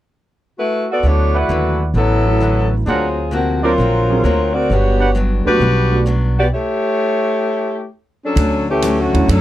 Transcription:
0.58 A3 E4 F#4 B4
0.91 B3 F#4 A4 D5
1.03 D2 D3 F#3 A3 B3 D4 E4 F#4 C#5
1.34 E4 B4 D5 F#5
1.38 A3 E4 F#4 B4
1.49 D#2 D3 F#3 B3 E4
1.94 A1 D3 F#3 B3 E4 A4
2.26 F#3 A3 B3 E4
2.40 D3 F#3 B3 E4
2.86 D2 D3 F#3 A#3 C4 D4 F4 F#4 G#4 A#4 C5 F#5
3.31 C3 D3 F3 A#3 C4 F#4
3.62 F#3 A#3 C4 D4 F4 A#4 C5 D5
3.78 A#1 D3 A#3 C4 F#4
4.08 F#3 A#3 C4 G#4
4.22 D2 D3 F#3 A#3 C4 F4 F#4 A#4
4.54 C4 F#4 A#4 D5
4.69 G1 G2 F#3 B3 F#4 G4 C#5
4.73 D4
4.99 D4 G4 B4 F#5
5.15 G2 F#3 B3 D4
5.45 F#1 G3 A3 B3 D4 F#4 B4
5.59 B1 G2 F#3 B3 D4
5.91 A3 B3 D4 F#4
6.06 G2 F#3 B3 D4
6.38 B3 F#4 G4 D5
6.53 A3 E4 G4 C#5
8.24 F#3 C#4 D4 A4
8.35 D2 D3 F#3 A3 C#4, kick, ride
8.69 E3 A3 C#4 G4
8.82 D3 F#3 A3 C#4, hi-hat pedal, ride
9.00 D3 A3 C#4 F#4
9.13 D#2 F#3 A3 C#4 E4, ride
9.28 F#2 D3 F#3 A3 C#4 D4 A4, kick, ride

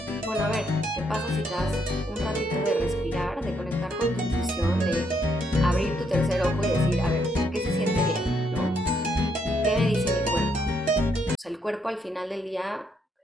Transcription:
Already playing: G1 D5
0.07 C3 G3 B3 E4 G4
0.23 E5
0.35 G#1 D#3 F#3 C4 D#4 G#4 D#5
0.53 F#5
0.67 D#3 F#3 C4 D#4 G#4
0.83 G#5
0.97 D#2 D#3 F#3 C4 D#4 G#4
1.14 C5
1.27 D#3 F#3 C4 D#4 G#4
1.45 D5
1.58 G1 D3 F#3 B3 D4 G4
1.73 B4
1.86 D3 F#3 B3 D4 D5
1.90 G4
2.16 D2 D3 F#3 B3 D4 B4
2.20 G4
2.35 A4
2.50 D3 F#3 B3 D4 G4
2.66 A#4
2.80 F#1 C#3 E3 A#3 C#4 F#4
3.11 C#3 E3 A#3 C#4 F#4
3.41 C#2 C#3 E3 A#3 C#4 F#4
3.71 C#3 E3 A#3 C#4 F#4
3.91 G#4
4.00 B1 B2 F#3 A#3 D#4 F#4 A#4
4.19 A#3 D#4 F#4 F#5
4.31 D#2 B2 F#3 A#3 D#4 F#4
4.49 D#5
4.61 F#2 B2 F#3 A#3 D#4 F#4
4.80 C#5
4.92 E2 B2 F#3 A#3 D#4 F#4 B4
5.10 D#5
5.22 D#2 D#3 A#3 C#4 G4 A#4
5.41 C#4 G4 A#4 C#5
5.52 B1 D#3 A#3 C#4 G4 A#4 B4
5.71 A#4
5.83 C#2 D#3 A#3 C#4 G4 A#4
6.13 A#1 D#3 A#3 C#4 G4 A#4
6.31 G4
6.43 G#1 D#3 F#3 B3 D#4 G#4
6.62 B3 D#4 G#4 D#5
6.74 B1 D#3 F#3 B3 D#4 G#4
6.92 B4
7.05 D#2 D#3 F#3 B3 D#4 G#4
7.25 A#4
7.35 E2 D#3 F#3 B3 D#4 G#4
7.55 B4
7.65 F#2 C#3 E3 A3 C#4 F#4
7.84 A3 C#4 F#4 A4
7.95 A2 C#3 E3 A3 C#4 F#4 G#4
8.16 F#4
8.25 B2 F#3 A3 D#4 F#4
8.55 F#2 B2 F#3 A3 D#4 F#4
8.76 A4
8.85 E2 E3 G#3 B3 D#4 G#4 B4
9.05 B3 D#4 G#4 G#5
9.15 D#2 E3 G#3 B3 D#4 G#4
9.35 E5
9.45 C#2 E3 G#3 B3 D#4 G#4
9.64 D#5
9.75 B1 E3 G#3 B3 D#4 G#4
9.94 B4
10.05 A#1 F3 G#3 C#4 F4 A#4 C#5
10.23 C#4 F4 A#4 A#5
10.36 C#2 F3 G#3 C#4 F4 A#4
10.55 G5
10.66 D#2 D#3 A#3 C#4 G4 A#4
10.87 D#5
10.96 G1 D#3 A#3 C#4 G4 A#4
11.15 A#4
11.27 G#1 D#3 F#3 B3 D#4 G#4 B4

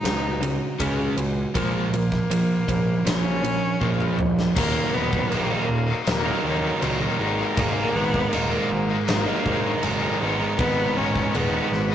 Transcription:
Already playing: C#3 G#3 D#4 F#4
0.04 C#2 C#3 G#3 C#4, snare, ride
0.41 C#3 G#3 F#4, ride
0.79 C#2 C#3 G#3 C#4 G#4, kick, ride
1.17 C#2 C#3 G#3 F#4, ride
1.54 A#1 A#2 F3 G#3 A#3, kick, ride
1.92 A#1 A#2 F3 A#3, ride
2.12 kick, snare
2.30 A#1 A#2 F3, ride
2.68 A#1 A#2 F3 C#4, kick, ride
3.05 A#1 A#2 F3 A#3 C#4, snare, ride
3.43 A#2 F3 C#4, ride
3.80 A#1 A#2 F3 A#3 F4, kick
4.00 mid tom
4.18 A#1 A#2 F3 C#4, mid tom
4.39 snare
4.54 D#1 D#2 A#2 D#3 F#3 A#3 D#4, kick, crash
4.92 D#1 D#3 F#3 A#3 B3 D#4
5.13 kick
5.30 A#1 D#2 A#2 D#3 F#3 A#3 D#4, crash
5.49 D#3 F#3 A#3 D#4
5.68 D#1, muted overdriven electric guitar stroke
5.87 D#3 F#3 A#3 D#4
6.07 D#1 A#3, snare, crash
6.25 D#3 F#3 A#3 D#4
6.44 D#2 D#3 F#3 A#3 D#4
6.81 C#2 D#2 A#2 D#3 F#3 A#3 D#4, crash
6.99 D#3 F#3 A#3 D#4
7.19 G#1 G#2 D#3 G#3 A#3 D#4
7.38 G#3 A#3 D#4
7.57 G#1 G#2 D#3 G#3 A#3 D#4, kick, crash
7.94 G#1 D#3 G#3 A#3 B3 D#4
8.14 kick
8.32 D#1 G#2 D#3 G#3 A#3 D#4, crash
8.50 G#3 A#3 D#4
8.71 G#1, muted overdriven electric guitar stroke
8.89 G#3 A#3 D#4
9.08 G#1 A#3, snare, crash
9.27 G#3 A#3 D#4
9.45 G#2 D#3 G#3 A#3 D#4, kick
9.83 F#1 G#2 D#3 G#3 A#3 D#4, crash
10.02 G#3 A#3 D#4
10.20 G#1 G#2 D#3 G#3 B3 D#4
10.39 G#3 B3 D#4
10.58 G#1 G#2 D#3 G#3 B3 D#4, kick, crash
10.96 G#1 D#3 G#3 B3 C#4 D#4
11.15 kick
11.34 D#1 G#2 D#3 G#3 B3 D#4, crash
11.53 G#3 B3 D#4
11.71 G#1, muted overdriven electric guitar stroke, snare
11.90 D#4

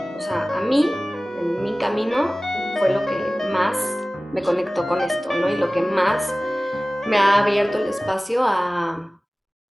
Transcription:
Already playing: E3 F#3 B3 C#4
0.00 D#4 E5
0.18 D#5
0.30 G#1
0.49 C#5
0.61 E3 F#3 B3 C#4 D#4
0.81 D5
0.92 G#2 G#3
1.14 B4
1.25 G#3 B3 F#4
1.57 C#2
1.90 A3 B3 C#4 F4 C#5
2.10 D5
2.21 F#2 E5
2.42 F#5
2.54 G#3 A3 B3 E4 F#4
2.75 D#5
2.86 C#2 C#3
3.07 C#5
3.19 G#3 A3 B3 E4 F#4
3.39 D#5
3.51 G#2 C4
3.71 C5
3.82 G#3 C4 F#4
4.14 D#2
4.46 G#3 C4 F#4 C#5
4.65 D#5
4.78 C#2 F5
4.99 G5
5.10 C4 C#4 D#4 F4 D#5
5.30 D5
5.43 A#1 D3
5.62 C#5
5.76 G#3 A#3 D4 F#4
6.07 D#2 D#5
6.28 C5
6.40 C#4 D#4 F#4
6.73 D2
7.02 B3 C4 D4 E4 F#4 D5
7.25 D#5
7.35 C#2
7.56 E5
7.67 B3 C#4 D#4 E4 F#4 D#5
7.88 C#5
7.99 G#1 D#5

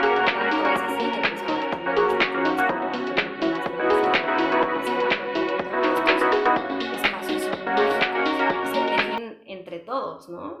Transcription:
Already playing: D#2 A#3 C#4 F#4 A#4
0.03 G#4, open hi-hat
0.16 closed hi-hat, low conga
0.27 kick, clap, closed hi-hat
0.40 D#2 A#3 C#4 F#4
0.51 D#4, open hi-hat
0.65 A#3 C#4 F#4, closed hi-hat
0.75 D#2 A#3 C#4 F#4, kick, closed hi-hat
0.88 C#4, low conga
1.00 A#3, open hi-hat
1.13 A#1, closed hi-hat
1.24 G#3, kick, clap, closed hi-hat
1.48 D#2 D#4, open hi-hat, low conga
1.62 closed hi-hat
1.72 kick, closed hi-hat
1.86 D#2 A#3 C#4 F#4
1.97 G#4, open hi-hat
2.10 closed hi-hat, low conga
2.21 kick, clap, closed hi-hat
2.34 D#2 A#3 C#4 F#4
2.45 D#4, open hi-hat
2.58 A#3 C#4 F#4, closed hi-hat
2.69 C#2 B3 D#4 E4 F#4, kick, closed hi-hat
2.82 C#4, low conga
2.93 B3, open hi-hat
3.07 G#1, closed hi-hat
3.18 G#3, kick, clap, closed hi-hat
3.42 C#2 E4, open hi-hat, low conga
3.55 B4, closed hi-hat
3.66 kick, closed hi-hat
3.79 C#2 B3 D#4 E4 F#4, high conga
3.90 G#4, open hi-hat
4.03 closed hi-hat, low conga
4.14 kick, clap, closed hi-hat
4.28 C#2 B3 D#4 E4 F#4
4.38 E4, open hi-hat
4.52 B3 D#4 E4 F#4, closed hi-hat
4.62 C#2 B3 D#4 E4 F#4, kick, closed hi-hat
4.75 C#4, low conga
4.87 B3, open hi-hat
5.00 G#1, closed hi-hat
5.11 G#3, kick, clap, closed hi-hat
5.35 C#2 E4, open hi-hat, low conga
5.48 closed hi-hat, high conga
5.59 kick, closed hi-hat
5.73 C#2 B3 D#4 E4 F#4
5.84 D#4, clap, open hi-hat
5.97 closed hi-hat, low conga
6.08 cross-stick, clap, closed hi-hat
6.21 C#2 B3 D#4 E4 F#4, cross-stick
6.32 G#4, cross-stick, open hi-hat
6.45 B3 D#4 E4 F#4, cross-stick, closed hi-hat
6.56 D#2 A#3 C#4 F#4 D#5, kick, closed hi-hat, tambourine
6.70 C#4, tambourine, low conga
6.80 A#3, open hi-hat, tambourine
6.94 A#1, closed hi-hat, tambourine
7.04 G#3, kick, clap, closed hi-hat, tambourine
7.18 tambourine
7.29 D#2 D#4, open hi-hat, tambourine, low conga
7.42 closed hi-hat, tambourine
7.52 kick, closed hi-hat, tambourine
7.66 D#2 A#3 C#4 F#4 A#4, tambourine, high conga
7.77 G#4, open hi-hat, tambourine
7.91 closed hi-hat, tambourine, low conga
8.01 kick, clap, closed hi-hat, tambourine
8.15 D#2 A#3 C#4 F#4, tambourine
8.25 D#4, open hi-hat, tambourine
8.39 A#3 C#4 F#4, closed hi-hat, tambourine
8.50 D#2 A#3 C#4 F#4, kick, closed hi-hat, tambourine
8.63 C#4, tambourine, low conga
8.74 A#3, open hi-hat, tambourine
8.88 A#1, closed hi-hat, tambourine
8.98 G#3, kick, clap, closed hi-hat, tambourine
9.11 tambourine

